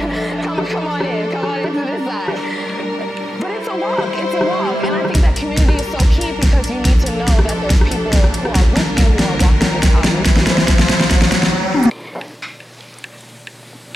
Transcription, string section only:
Already playing: D4
0.04 F3 A4
1.74 G3 A#4
3.45 E4 C5
5.15 G3 D4 A#4
6.85 F3 A4
8.55 G3 A#4
10.25 E4 C5

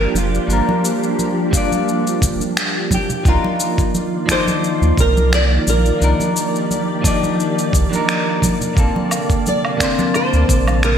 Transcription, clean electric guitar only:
Already playing: G3 D4 F4 D5
0.47 G3 D4 F4
0.53 A#4
1.51 G3 D4 F4
1.57 D5
3.23 F3 D4
3.28 D#4 A#4
4.26 F3 D4 D#4
4.31 D5
5.99 F3 D4 D#4
6.04 A#4
7.02 F3 D4
7.06 D#4 D5
7.90 F3 D4
7.94 D#4 A#4
8.73 D3 A#3 C4
8.79 A4
9.77 D3 A#3 C4
9.83 C5

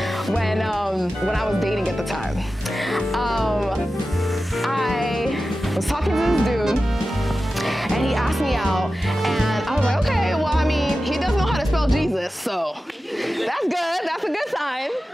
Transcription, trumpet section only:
6.04 G3 C4 D#4 A4
6.67 A3 D#4 G4 C5
6.77 A4 A#4
6.81 G3 C4 D#4
7.05 G3 C4 D#4 A#4
7.43 G3 C4 D#4 A4
7.55 A#3 C#4 G4
7.80 G3 A#3 C#4 F4
7.92 G3 C#4 F4 A4
8.30 A#3 C#4 G4
9.05 A#3 D4 A4
9.68 A3 D4 F4 C5
9.81 A3 D4 A#4
10.06 D4 A4 A#4
10.42 A3 D#4 F#4 C5
11.91 F4 A4 D5 A#5

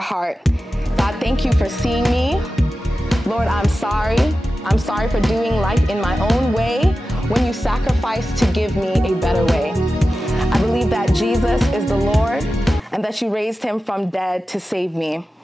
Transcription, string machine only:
0.45 F#3 A#3 D#4 A#4 D#5
2.58 G#3 C#4 F4 C#5
4.70 B3 D#4 B4 D#5
6.83 C#4 F#4 A#4 C#5
8.95 F#3 A#3 D#4 D#5
11.08 G#3 C#4 F4 C#5

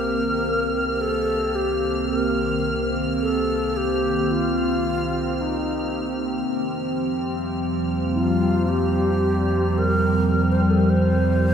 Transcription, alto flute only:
Already playing: A#4
1.01 A4
1.55 G4
2.10 A#4
3.22 A4
3.77 G4
4.31 F4
5.41 D#4
8.14 F4
8.68 G4
9.78 A#4
10.52 C5
10.62 A#4
10.70 A4
10.80 A#4
10.90 C5

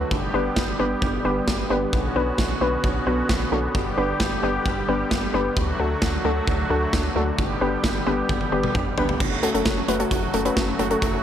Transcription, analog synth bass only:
0.11 G1
0.34 G1
0.57 G1
0.80 G1
1.02 G1
1.25 G1
1.48 G1
1.70 G1
1.93 B1
2.16 B1
2.38 B1
2.61 B1
2.84 B1
3.07 B1
3.29 B1
3.52 B1
3.75 G1
3.98 G1
4.20 G1
4.43 G1
4.66 G1
4.88 G1
5.11 G1
5.34 G1
5.57 D2
5.79 D2
6.02 D2
6.25 D2
6.48 D2
6.70 D2
6.93 D2
7.16 D2
7.38 G1
7.61 G1
7.84 G1
8.07 G1
8.29 G1
8.52 G1
8.75 G1
8.98 G1
9.20 F#1
9.54 F#1
9.66 F#1
9.89 F#1
10.11 F#1
10.34 F#1
10.57 F#1
10.79 F#1
11.02 F#1

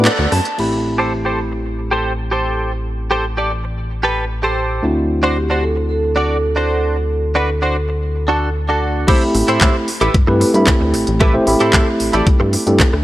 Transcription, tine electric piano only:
0.58 A3 C4 E4 G4 B5
4.83 A3 C4 D4 E4 F#4
9.07 A3 C4 E4 G4 B5
10.27 A3 C4 E4 G4 B4
10.54 A3 C4 E4 G4 B5
11.34 A3 C4 E4 G4 C5
11.46 A3 C4 E4 G4 B5
12.66 A3 C4 E4 G4 A4

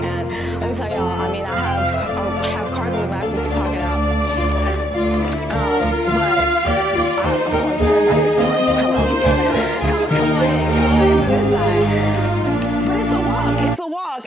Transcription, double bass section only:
Already playing: F1
0.32 F1
0.90 F1
1.48 F1
2.07 F1
2.65 F1
3.22 D2
3.80 D2
4.37 D2
4.95 D2
5.52 D2
5.82 D2
6.10 D2
6.39 D2
6.66 D#2
6.95 D#2
7.23 D#2
7.53 D#2
7.81 D#2
8.09 D#2
8.38 D#2
8.68 D#2
8.96 D2
9.25 D2
9.53 D2
9.82 D2
10.11 D#2
11.27 G#1
12.47 A#1

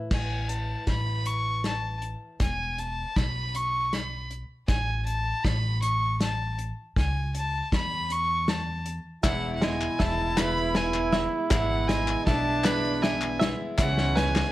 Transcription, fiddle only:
0.11 G#5
0.49 A5
0.89 B5
1.27 C#6
1.66 A5
2.42 G#5
2.79 A5
3.16 B5
3.55 C#6
3.93 B5
4.68 G#5
5.06 A5
5.44 B5
5.82 C#6
6.21 A5
6.97 G#5
7.36 A5
7.74 B5
8.12 C#6
8.49 A5
9.25 F#5
9.55 F#5
9.63 G#5
10.01 A5
10.38 B5
10.76 G#5
11.51 F#5
11.88 G#5
12.26 A5
12.65 B5
13.02 G#5
13.80 F#5
14.17 G#5

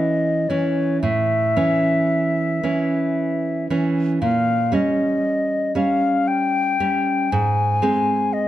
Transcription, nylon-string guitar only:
Already playing: E3 C#4
0.50 E3 C#4
1.03 A2
1.56 E3 C#4
2.63 E3 C#4
3.70 E3 C#4
4.22 A#2
4.72 G3 C#4
5.75 G3 C#4
6.80 G3 C#4
7.32 G#2
7.82 G#3 C4

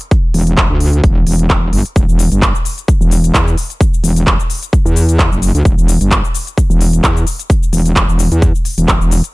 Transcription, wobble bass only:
0.34 E1
0.70 D2
1.04 E1
1.27 E1
1.73 G1
1.96 E1
2.09 E1
2.32 G1
3.01 E1
3.34 E2
4.04 E1
4.85 E2
5.32 F#1
5.55 D2
5.65 E1
5.78 E1
6.01 G1
6.70 E1
7.04 E2
7.73 E1
8.09 E1
8.32 E2
8.78 E1
9.01 E1

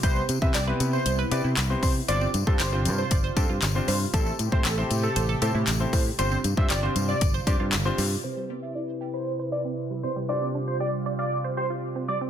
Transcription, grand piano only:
0.03 B3 C4 E4 G4 B4
0.42 B3 C4 E4 G4 B4
0.67 B3 C4 E4 G4 B4
1.31 B3 C4 E4 G4 B4
1.70 B3 C4 E4 G4 C5
2.08 C4 D4 F4 G4 C5
2.47 C4 D4 F4 G4 C5
2.72 C4 D4 F4 G4 C5
3.36 C4 D4 F4 G4 C5
3.75 C4 D4 F4 G4 C5
4.13 C4 E4 G4 A4 C5
4.52 C4 E4 G4 A4 C5
4.77 C4 E4 G4 A4 C5
5.42 C4 E4 G4 A4 C5
5.80 C4 E4 G4 A4 C5
6.18 C4 D4 F4 G4 C5
6.57 C4 D4 F4 G4 C5
6.83 C4 D4 F4 G4 C5
7.47 C4 D4 F4 G4 C5
7.85 C4 D4 F4 G4 C5
8.23 C4 E4 G4 B4
10.29 D4 F4 G4 C5

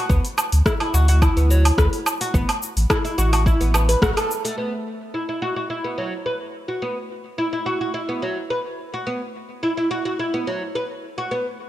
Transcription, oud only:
0.10 B3
0.66 E4
0.81 E4
0.94 F#4
1.09 F#4
1.22 E4
1.37 B3
1.50 F#3
1.78 B4
2.21 F#4
2.34 B3
2.90 E4
3.04 E4
3.18 F#4
3.33 F#4
3.46 E4
3.61 B3
3.74 B3
3.89 B4
4.02 F#4
4.17 A4
4.45 A3
4.58 B3
5.14 E4
5.29 E4
5.42 F#4
5.56 F#4
5.70 E4
5.84 B3
5.98 F#3
6.26 B4
6.68 F#4
6.82 B3
7.38 E4
7.53 E4
7.66 F#4
7.81 F#4
7.94 E4
8.09 B3
8.22 F#3
8.50 B4
8.94 F#4
9.07 B3
9.63 E4
9.77 E4
9.91 F#4
10.05 F#4
10.19 E4
10.34 B3
10.47 F#3
10.75 B4
11.18 F#4
11.31 B3

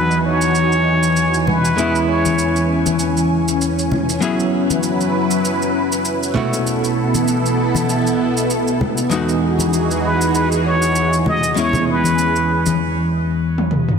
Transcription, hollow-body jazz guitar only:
Already playing: E2 F#3 B3 D#4 F#4
1.75 E2 G#3 B3 C#4 E4
4.20 F#3 B3 C#4 E4 G#4
6.34 B2 A3 C#4 E4 F#4
9.09 E2 G#3 B3 D#4 F#4
11.54 E2 G#3 B3 C#4 E4

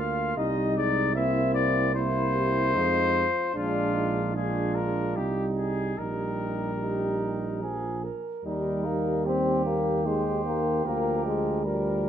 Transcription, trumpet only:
Already playing: F5
0.37 D#5
0.77 D5
1.15 E5
1.54 D5
1.95 C5
3.55 F4
4.35 G#4
4.75 A#4
5.16 G4
5.57 G#4
5.98 A#4
8.45 A#4
9.26 G4
10.05 C5
10.85 A#4
11.65 A#4

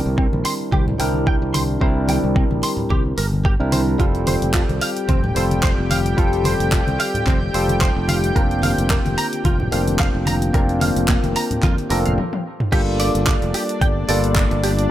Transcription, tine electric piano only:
Already playing: G3 C4 D4 E4 A#4
0.99 G3 C4 D4 E4 A#4
1.80 G3 C4 D4 E4 A#4
3.59 G3 C4 D4 E4 A#4
3.98 G3 C4 F4 A4
5.35 G3 C4 F4 A4
6.17 G3 C4 F4 A4
7.53 G3 C4 F4 A4
8.35 A#3 C4 D4 F4
9.72 A#3 C4 D4 F4
10.53 A#3 C4 D4 F4
11.90 A#3 C4 D4 F4 A4
12.72 G3 A#3 D4 F4 A4
14.08 G3 A#3 D4 F4 A4

